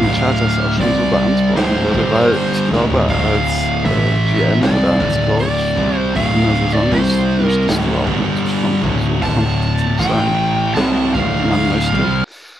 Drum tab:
HH |o---o---o---o---|o---o---o---o---|o---o---o---o---|o---o---o---o---|
SD |--------o-----o-|--------o--o----|--------o--o----|--------o--o----|
FT |---------------o|----------------|----------------|----------------|
BD |o---o-----o-----|o---o-----o---o-|o---o-----o---o-|o---o-----o---o-|